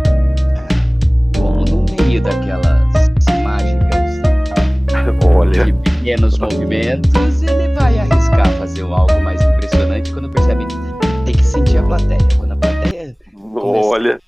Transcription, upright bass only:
0.05 0.56 C2 loud
0.59 muted upright bass stroke soft
0.70 1.31 A#1 medium
1.34 1.85 F1 loud
1.88 muted upright bass stroke soft
1.99 2.60 B1 medium
2.64 3.14 A#1 medium
3.17 muted upright bass stroke soft
3.28 3.89 C2 medium
3.93 4.54 D2 medium
4.57 5.19 C2 medium
5.22 5.72 B1 loud
5.75 muted upright bass stroke medium
5.86 6.51 D2 medium
6.51 7.01 E2 loud
7.04 muted upright bass stroke soft
7.15 7.76 C#2 medium
7.80 8.31 A1 loud
8.33 muted upright bass stroke medium
8.45 9.06 E2 loud
9.09 9.60 D#2 loud
9.63 muted upright bass stroke soft
9.74 10.35 D#2 medium
10.37 10.88 D2 loud
10.92 muted upright bass stroke soft
11.03 11.64 C2 loud
11.67 12.17 G1 loud
12.20 muted upright bass stroke soft
12.32 12.91 C#2 medium

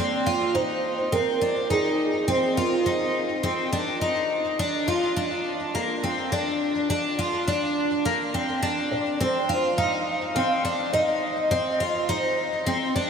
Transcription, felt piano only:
0.00 0.57 D5 medium
0.54 1.14 C5 medium
1.12 1.72 A#4 medium
1.70 2.30 G#4 medium
2.28 3.39 C5 medium
8.91 9.21 D5 medium
9.21 9.80 C5 medium
9.77 10.31 F5 medium
10.35 10.95 F5 medium
10.93 11.47 D#5 medium
11.51 12.10 D#5 medium
12.08 13.09 C5 medium

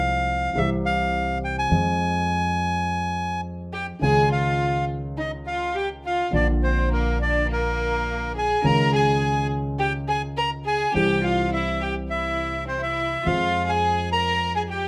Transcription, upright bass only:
0.00 0.50 C2 medium
0.56 1.65 C2 medium
1.71 3.90 F2 medium
4.02 6.21 C#2 medium
6.33 8.52 A#1 medium
8.64 10.83 C#2 medium
10.95 13.15 C2 medium
13.26 14.87 F2 medium

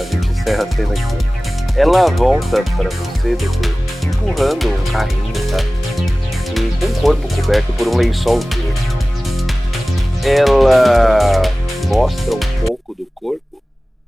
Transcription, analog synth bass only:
0.12 0.43 F2 loud
0.47 0.57 F1 medium
0.85 1.16 F1 medium
1.44 1.77 F1 loud
1.83 1.91 F1 medium
2.07 2.38 F2 loud
2.42 2.52 F1 medium
2.80 2.88 D#1 medium
3.40 3.72 F1 loud
3.78 3.86 F1 medium
4.02 4.33 F2 loud
4.37 4.48 F1 medium
4.75 5.06 F1 medium
5.35 5.67 F1 loud
5.73 5.81 F1 medium
5.97 6.28 F2 loud
6.32 6.43 F1 medium
6.70 7.01 F1 medium
7.30 7.62 F1 loud
7.68 7.76 F1 medium
7.92 8.23 F2 loud
8.27 8.38 F1 medium
8.65 8.96 F1 medium
9.25 9.58 F1 loud
9.63 9.71 F1 medium
9.88 10.18 F2 loud
10.22 10.33 F1 medium
10.61 10.69 F1 medium
11.20 11.53 F1 loud
11.58 11.66 F1 medium
11.83 12.13 F2 loud
12.18 12.28 F1 medium
12.56 12.69 F1 medium

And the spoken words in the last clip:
A gente encerra a cena aqui, ó. Ela volta para você, doutor, empurrando um carrinho, tá? E com o corpo coberto por um lençol verde. Ela mostra um pouco do corpo